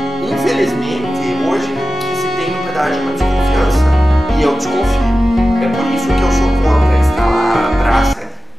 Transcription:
Already playing: kora C#3 F#3 F#4 G#4, cello C#4
0.31 kora C#3 G#4, cello C#4
0.67 cello B3, kora F#4
1.04 kora F#3, cello C#4
1.40 kora G#4
1.75 kora C#3, cello F#4
2.12 kora F#4
2.48 kora F#3
2.84 cello C#4, kora G#4
3.20 sub bass F#1, kora F#3 A#4, cello C#4
3.38 kora F4
3.56 kora A#3
3.74 sub bass C#2, cello D#4
3.92 kora F#3
4.10 kora C#4
4.29 sub bass F#1, kora A#3, cello C#4
4.65 kora F#3 A#4, cello C#4
4.83 sub bass F#1, kora F4
5.01 kora A#3, cello A#3
5.37 sub bass F#1, kora F#3
5.55 kora C#4
5.73 kora A#3, cello C#4
6.09 sub bass F#1, kora F#3 A#4, cello C#4
6.27 kora F4
6.46 kora A#3
6.64 sub bass C#2, cello D#4
6.81 kora F#3
7.00 kora C#4
7.18 sub bass F#1, kora A#3, cello F4
7.54 kora F#3 A#4, cello D#4
7.72 sub bass F#1, kora F4
7.90 kora A#3, cello C#4

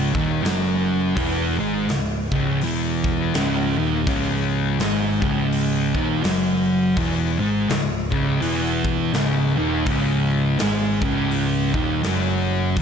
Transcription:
Already playing: picked electric bass C#1, distorted electric guitar C#2 C#3
0.14 picked electric bass D#1, distorted electric guitar D#2 D#3, kick
0.44 picked electric bass F#1, distorted electric guitar F#2 F#3, snare, open hi-hat
1.17 picked electric bass E1, distorted electric guitar E2 E3, kick, open hi-hat
1.59 picked electric bass G#1, distorted electric guitar G#2 G#3
1.89 picked electric bass C#1, distorted electric guitar C#2, snare, open hi-hat
2.32 picked electric bass C#1, distorted electric guitar C#2 C#3, kick
2.61 picked electric bass E1, distorted electric guitar E2 E3, open hi-hat
3.04 kick
3.34 picked electric bass C#1, distorted electric guitar C#2 C#3, snare, open hi-hat
3.77 picked electric bass D#1, distorted electric guitar D#2 D#3
4.07 picked electric bass C#1, distorted electric guitar C#2 C#3, kick, open hi-hat
4.79 picked electric bass G#1, distorted electric guitar G#2 G#3, snare, open hi-hat
5.21 picked electric bass C#1, distorted electric guitar C#2 C#3, kick
5.52 open hi-hat
5.94 picked electric bass D#1, distorted electric guitar D#2 D#3, kick
6.24 picked electric bass F#1, distorted electric guitar F#2 F#3, snare, open hi-hat
6.97 picked electric bass E1, distorted electric guitar E2 E3, kick, open hi-hat
7.39 picked electric bass G#1, distorted electric guitar G#2 G#3
7.69 picked electric bass C#1, distorted electric guitar C#2, snare, open hi-hat
8.11 picked electric bass C#1, distorted electric guitar C#2 C#3, kick
8.41 picked electric bass E1, distorted electric guitar E2 E3, open hi-hat
8.85 kick
9.14 picked electric bass C#1, distorted electric guitar C#2 C#3, snare, open hi-hat
9.57 picked electric bass D#1, distorted electric guitar D#2 D#3
9.86 picked electric bass C#1, distorted electric guitar C#2 C#3, kick, open hi-hat
10.59 picked electric bass G#1, distorted electric guitar G#2 G#3, snare, open hi-hat
11.02 picked electric bass C#1, distorted electric guitar C#2 C#3, kick
11.31 open hi-hat
11.74 picked electric bass D#1, distorted electric guitar D#2 D#3, kick
12.04 picked electric bass F#1, distorted electric guitar F#2 F#3, snare, open hi-hat
12.77 picked electric bass E1, distorted electric guitar E2 E3, kick, open hi-hat

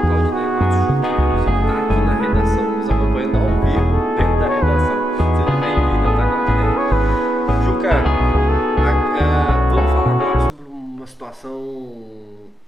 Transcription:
Already playing: tine electric piano B3 D#4 F#4 G#4 B4, flugelhorn G#4
0.03 fingered electric bass E2
0.33 flugelhorn F#4
0.60 fingered electric bass F#2, tine electric piano B3 D#4 F#4 G#4
0.89 fingered electric bass C#3
1.03 tine electric piano B3 D#4 F#4 G#4
1.18 fingered electric bass C#2
1.32 fingered electric bass E1
1.46 fingered electric bass F#1, tine electric piano A3 C#4 E4 G#4, flugelhorn G#4
1.62 flugelhorn A4
1.89 fingered electric bass F#1, tine electric piano G#3 C#4 E4 G#5
1.96 tine electric piano A3
2.06 flugelhorn G#4
2.20 flugelhorn B4
2.32 fingered electric bass E1, flugelhorn A4
2.89 fingered electric bass G#1, tine electric piano A3 C#4 E4 G#4
3.33 fingered electric bass A1, tine electric piano A4 F#5
3.47 fingered electric bass E1, tine electric piano F#4 D#5
3.62 fingered electric bass F#1, tine electric piano E4 C#5
3.75 fingered electric bass E1, tine electric piano B3 D#4 F#4 G#4, flugelhorn G#4
3.92 flugelhorn A4
4.18 fingered electric bass E1, tine electric piano B3 D#4 F#4 G#4
4.35 flugelhorn G#4
4.49 flugelhorn C#5
4.62 fingered electric bass D#2, flugelhorn B4
5.18 fingered electric bass E2, tine electric piano B3 D#4 F#4 G#4
5.46 fingered electric bass C#3, tine electric piano B3 D4 F4 G#4
5.61 tine electric piano B3 D4 F4 G#4
5.77 fingered electric bass C#2
5.91 fingered electric bass G#1
6.04 fingered electric bass A1, tine electric piano B3 C#4 E4 G#4, flugelhorn A4
6.20 flugelhorn B4
6.47 fingered electric bass A1, tine electric piano B3 C#4 E4 G#4
6.63 flugelhorn A4
6.77 flugelhorn C#5
6.91 fingered electric bass G#1, flugelhorn B4
7.47 fingered electric bass A1, tine electric piano B3 C#4 E4 G#4
7.90 fingered electric bass B1, tine electric piano B3 C#4 E4 A4
8.05 fingered electric bass C#2, tine electric piano B3 D#4 F#4 G#4
8.20 fingered electric bass B1
8.34 fingered electric bass C#2, flugelhorn G#4
8.49 flugelhorn A4
8.76 fingered electric bass C#2, tine electric piano B3 D#4 F#4 G#4, flugelhorn G#4
9.20 fingered electric bass D#2, flugelhorn F#4
9.48 fingered electric bass B1, tine electric piano C#4 E4 F#4 A4
9.77 fingered electric bass C#2, tine electric piano C#4 E4 F#4 A4
10.05 fingered electric bass B2
10.19 tine electric piano C#4 E4 F#4 G#4
10.34 fingered electric bass B1

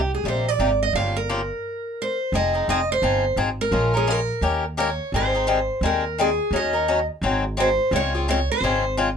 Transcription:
Already playing: upright bass C2, steel-string acoustic guitar G4
0.15 steel-string acoustic guitar G#4
0.24 upright bass A#1, steel-string acoustic guitar C3 G3 A#3 D#4 G4
0.28 steel-string acoustic guitar C5
0.48 steel-string acoustic guitar D5
0.59 upright bass G#1, steel-string acoustic guitar C3 G3 A#3 D#4 G4
0.83 steel-string acoustic guitar D#5
0.93 upright bass G1, steel-string acoustic guitar C#3 F3 A#3 F4 G4 F5
1.17 steel-string acoustic guitar A#4
1.29 steel-string acoustic guitar C#3 F3 A#3 F4 G4
2.02 steel-string acoustic guitar C5
2.32 upright bass F1, steel-string acoustic guitar F3 C4 D#4 G#4 D#5
2.54 steel-string acoustic guitar C4 D#4 G#4
2.68 upright bass F1, steel-string acoustic guitar F3 C4 D#4 G#4 D#5
2.92 steel-string acoustic guitar C5
3.02 upright bass G1, steel-string acoustic guitar F3 C4 D#4 G#4
3.36 upright bass G#1, steel-string acoustic guitar F3 C4 D#4 G#4
3.61 steel-string acoustic guitar A#4
3.71 upright bass A#1, steel-string acoustic guitar F3 G#3 C#4 F4 A#4
3.94 steel-string acoustic guitar C#4 F4 G#4 A#4
4.07 steel-string acoustic guitar F3 G#3 C#4 F4 A#4
4.41 upright bass D#2, steel-string acoustic guitar D#3 A#3 C#4 G4 A#4
4.77 steel-string acoustic guitar D#3 A#3 C#4 G4 A#4 C#5
5.12 upright bass G#1, steel-string acoustic guitar D#3 G3 C4 D#4 G#4 C5
5.34 steel-string acoustic guitar C4 D#4 G#4
5.47 steel-string acoustic guitar D#3 G3 C4 D#4 G#4
5.81 upright bass D#2, steel-string acoustic guitar D#3 G3 C4 D#4 G#4
5.85 steel-string acoustic guitar A#4
6.18 steel-string acoustic guitar D#3 G3 C4 D#4 G#4
6.51 upright bass D#2, steel-string acoustic guitar D#3 F#3 C#4 D#4 A#4
6.56 steel-string acoustic guitar D#5
6.73 steel-string acoustic guitar C#4 D#4 A#4
6.88 steel-string acoustic guitar D#3 F#3 C#4 D#4 A#4
7.22 upright bass G#1, steel-string acoustic guitar D#3 F#3 C4 D#4 G#4
7.57 steel-string acoustic guitar D#3 F#3 C4 D#4 G#4 C5
7.91 upright bass C#2, steel-string acoustic guitar C#3 G#3 C4 F4 G#4
7.96 steel-string acoustic guitar C#5
8.15 steel-string acoustic guitar C4 F4 G#4
8.28 steel-string acoustic guitar C#3 G#3 C4 F4 G#4 C#5
8.52 steel-string acoustic guitar C5
8.61 upright bass G#1, steel-string acoustic guitar C#3 G#3 C4 F4 G#4
8.97 steel-string acoustic guitar C#3 G#3 C4 F4 G#4

